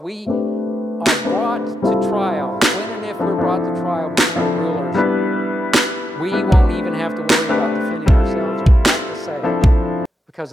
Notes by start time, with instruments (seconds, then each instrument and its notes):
0.26 felt piano A3 C4 D4 G4
0.30 felt piano B4
1.07 snare
1.25 felt piano A3 C4 D4 G4 B4
1.82 felt piano G3 C4 E4 F4 A4
2.62 snare
3.20 felt piano F3 C4 D4 E4 A4
3.38 felt piano F3 C4 D4 E4
3.42 felt piano A4
4.18 snare
4.36 felt piano F3 C4 D4 E4 A4
4.94 felt piano G3 B3 D4 E4
4.98 felt piano B4
5.74 snare
6.32 felt piano G3 B3 D4 E4 B4
6.50 felt piano A3 C4 D4 G4 B4, kick
7.30 snare
7.49 felt piano A3 C4 D4 G4 B4
8.06 felt piano G3 C4 E4 F4, kick
8.10 felt piano A4
8.66 kick
8.86 snare
9.43 felt piano F3 C4 D4 E4 A4
9.62 felt piano F3 C4 D4 E4, kick